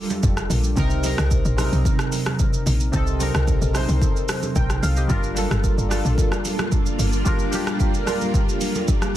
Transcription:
0.00 0.79 G3 loud
0.00 0.80 D4 medium
0.00 0.79 F4 medium
0.00 0.79 G4 loud
0.00 0.79 A4 loud
0.10 high conga medium
0.10 shaker soft
0.23 0.48 F1 loud
0.23 kick loud
0.23 high conga medium
0.23 shaker medium
0.37 cross-stick medium
0.37 shaker medium
0.50 0.75 A#1 loud
0.50 open hi-hat medium
0.50 high conga medium
0.50 low conga medium
0.50 shaker medium
0.64 shaker medium
0.76 1.15 C2 loud
0.76 0.98 C3 medium
0.76 0.99 C4 medium
0.76 0.99 D#4 medium
0.76 1.00 A#4 loud
0.76 kick loud
0.76 low conga medium
0.76 shaker medium
0.90 shaker soft
1.03 1.47 C3 loud
1.03 1.48 C4 medium
1.03 1.48 D#4 medium
1.03 1.49 A#4 loud
1.03 open hi-hat medium
1.03 high conga medium
1.03 shaker loud
1.18 1.43 C2 loud
1.18 cross-stick loud
1.18 shaker medium
1.31 kick loud
1.31 shaker medium
1.45 1.70 A#1 loud
1.45 shaker medium
1.57 2.44 C3 medium
1.57 2.45 C4 medium
1.57 2.45 D#4 medium
1.57 2.46 A#4 loud
1.57 cross-stick medium
1.57 open hi-hat medium
1.57 high conga medium
1.57 shaker loud
1.72 1.84 C2 medium
1.72 high conga medium
1.72 shaker soft
1.85 kick loud
1.85 low conga medium
1.85 shaker medium
1.99 cross-stick loud
1.99 shaker medium
2.12 open hi-hat medium
2.12 high conga medium
2.12 shaker medium
2.26 cross-stick loud
2.26 high conga medium
2.26 shaker soft
2.39 kick loud
2.39 high conga medium
2.39 shaker medium
2.53 shaker medium
2.66 2.91 A#1 medium
2.66 open hi-hat medium
2.66 high conga medium
2.66 low conga medium
2.66 shaker loud
2.80 shaker medium
2.92 3.31 C2 loud
2.92 3.15 C3 medium
2.92 3.15 C4 medium
2.92 3.16 D#4 medium
2.92 3.16 A4 loud
2.92 kick loud
2.92 low conga medium
2.92 shaker medium
3.07 shaker soft
3.19 3.63 C3 medium
3.19 3.64 C4 medium
3.19 3.65 D#4 medium
3.19 3.65 A#4 loud
3.19 open hi-hat medium
3.19 high conga medium
3.19 shaker loud
3.34 3.59 C2 loud
3.34 cross-stick loud
3.34 shaker medium
3.48 kick loud
3.48 shaker medium
3.62 3.86 A#1 medium
3.62 shaker medium
3.73 4.60 C3 medium
3.73 4.61 C4 medium
3.73 4.62 D#4 medium
3.73 4.57 C5 loud
3.73 cross-stick medium
3.73 open hi-hat medium
3.73 high conga medium
3.73 shaker loud
3.89 4.00 C2 medium
3.89 high conga medium
3.89 shaker soft
4.02 kick loud
4.02 low conga medium
4.02 shaker medium
4.16 shaker medium
4.29 cross-stick loud
4.29 open hi-hat medium
4.29 high conga medium
4.29 shaker medium
4.43 high conga medium
4.43 shaker soft
4.56 4.80 A#1 medium
4.56 4.82 A#4 medium
4.56 5.06 G5 medium
4.56 kick loud
4.56 high conga medium
4.56 shaker medium
4.70 cross-stick medium
4.70 shaker medium
4.82 5.07 C2 loud
4.82 4.96 A4 medium
4.82 4.96 F5 medium
4.82 open hi-hat medium
4.82 high conga medium
4.82 low conga medium
4.82 shaker loud
4.96 5.23 G4 medium
4.96 5.22 D#5 medium
4.96 shaker medium
5.08 5.47 G1 loud
5.08 5.31 G3 medium
5.08 9.17 G3 medium
5.08 9.17 A#3 loud
5.08 5.31 D4 medium
5.08 9.17 D4 medium
5.08 9.17 F4 medium
5.08 5.32 F4 medium
5.08 5.32 A#4 loud
5.08 kick loud
5.08 low conga medium
5.08 shaker medium
5.23 shaker soft
5.35 5.79 G3 medium
5.35 5.80 D4 medium
5.35 5.81 F4 medium
5.35 5.81 A4 loud
5.35 open hi-hat medium
5.35 high conga medium
5.35 shaker loud
5.51 5.75 G1 loud
5.51 cross-stick loud
5.51 shaker soft
5.64 kick loud
5.64 shaker medium
5.78 6.02 G1 medium
5.78 shaker medium
5.89 6.77 G3 medium
5.89 6.77 D4 medium
5.89 6.78 F4 medium
5.89 6.78 A4 loud
5.89 cross-stick medium
5.89 open hi-hat medium
5.89 high conga medium
5.89 shaker loud
6.05 6.17 A#1 loud
6.05 high conga medium
6.05 shaker medium
6.18 kick loud
6.18 low conga medium
6.18 shaker medium
6.32 cross-stick medium
6.32 shaker medium
6.45 open hi-hat medium
6.45 high conga medium
6.45 shaker medium
6.59 cross-stick loud
6.59 high conga medium
6.59 shaker soft
6.72 kick loud
6.72 high conga medium
6.72 shaker medium
6.86 shaker medium
6.99 7.23 G1 medium
6.99 open hi-hat medium
6.99 high conga medium
6.99 low conga medium
6.99 shaker loud
7.13 shaker medium
7.24 7.47 G3 loud
7.24 7.48 D4 medium
7.24 7.48 F4 medium
7.24 7.49 A#4 loud
7.24 kick loud
7.24 low conga medium
7.24 shaker medium
7.39 shaker medium
7.51 7.96 G3 medium
7.51 7.96 D4 medium
7.51 7.97 F4 medium
7.51 7.98 G4 loud
7.51 open hi-hat medium
7.51 high conga medium
7.51 shaker loud
7.67 cross-stick loud
7.67 shaker soft
7.80 kick loud
7.80 shaker medium
7.94 shaker medium
8.05 8.93 G3 medium
8.05 8.93 D4 medium
8.05 8.94 F4 medium
8.05 8.95 A#4 loud
8.05 cross-stick medium
8.05 open hi-hat medium
8.05 high conga medium
8.05 shaker loud
8.21 high conga medium
8.21 shaker soft
8.34 kick loud
8.34 low conga medium
8.34 shaker medium
8.49 shaker medium
8.61 open hi-hat medium
8.61 high conga medium
8.61 shaker medium
8.75 high conga medium
8.75 shaker soft
8.88 kick loud
8.88 high conga medium
8.88 shaker medium
9.02 cross-stick medium
9.02 shaker medium

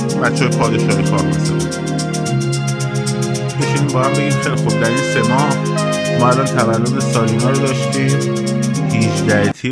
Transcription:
0.00 2.22 A#3 medium
0.09 2.23 D#3 medium
0.09 2.24 D#3 medium
0.09 2.23 G3 medium
0.09 2.23 C4 medium
0.09 2.23 C#4 medium
0.09 2.24 F4 medium
0.09 2.24 G4 medium
0.09 2.24 C5 medium
0.09 4.38 F5 medium
0.09 shaker soft
0.25 shaker soft
0.36 shaker medium
0.52 shaker medium
0.52 shaker soft
0.63 shaker medium
0.63 shaker soft
0.78 shaker soft
0.91 shaker medium
1.05 shaker soft
1.05 shaker medium
1.18 shaker soft
1.32 shaker soft
1.45 shaker medium
1.60 shaker soft
1.60 shaker medium
1.72 shaker soft
1.86 shaker soft
1.99 shaker medium
2.14 shaker soft
2.14 shaker medium
2.25 4.40 C3 medium
2.25 4.39 C#3 medium
2.25 4.40 F3 medium
2.25 4.39 G#3 medium
2.25 4.40 G#3 medium
2.25 4.40 F4 medium
2.25 shaker soft
2.25 shaker medium
2.41 shaker soft
2.53 shaker medium
2.68 shaker soft
2.68 shaker medium
2.80 shaker soft
2.95 shaker soft
3.07 shaker medium
3.22 shaker medium
3.22 shaker soft
3.35 shaker soft
3.49 shaker soft
3.61 3.78 A#4 medium
3.61 shaker medium
3.76 shaker soft
3.76 shaker medium
3.89 shaker soft
4.02 4.48 C#5 medium
4.02 shaker soft
4.15 shaker medium
4.30 shaker soft
4.30 shaker medium
4.42 6.55 D#3 medium
4.42 6.56 G#3 medium
4.42 6.56 C4 medium
4.42 6.56 F4 medium
4.42 6.56 C5 medium
4.42 shaker soft
4.42 shaker medium
4.57 shaker soft
4.69 5.35 C5 medium
4.69 shaker medium
4.85 shaker soft
4.85 shaker medium
4.97 shaker soft
4.97 shaker medium
5.12 shaker soft
5.24 shaker medium
5.37 5.52 A#4 medium
5.37 shaker soft
5.37 shaker medium
5.51 shaker soft
5.51 shaker medium
5.65 shaker soft
5.76 6.53 D#5 loud
5.76 shaker medium
5.92 shaker soft
5.92 shaker medium
6.05 shaker soft
6.20 shaker soft
6.32 shaker medium
6.46 shaker soft
6.46 shaker medium
6.57 8.71 C#3 medium
6.57 8.72 G#3 medium
6.57 9.52 A#3 medium
6.57 8.72 A#3 medium
6.57 8.72 F4 medium
6.57 8.73 G#4 medium
6.57 8.72 C#5 medium
6.57 shaker medium
6.57 shaker soft
6.73 shaker soft
6.86 shaker medium
7.00 shaker medium
7.00 shaker soft
7.13 shaker soft
7.13 shaker medium
7.28 shaker soft
7.39 shaker medium
7.54 shaker soft
7.54 shaker medium
7.66 shaker soft
7.66 shaker medium
7.82 shaker soft
7.93 shaker medium
8.08 shaker soft
8.08 shaker medium
8.21 shaker soft
8.36 shaker soft
8.47 shaker medium
8.62 shaker soft
8.62 shaker medium
8.74 9.52 D#3 medium
8.74 9.52 G3 medium
8.74 9.52 C4 medium
8.74 9.52 C#4 medium
8.74 9.52 F4 medium
8.74 9.52 G4 medium
8.74 9.52 C5 medium
8.74 shaker soft
8.74 shaker medium
8.89 shaker soft
9.01 shaker medium
9.16 shaker soft
9.16 shaker medium
9.29 shaker soft
9.29 shaker medium
9.43 shaker soft

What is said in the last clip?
بچه های پادشاهی خواه مثلا. بشینیم با هم بگیم خیلی خوب در این سه ماه ما الان تولد سارینا رو داشتیم 18 تی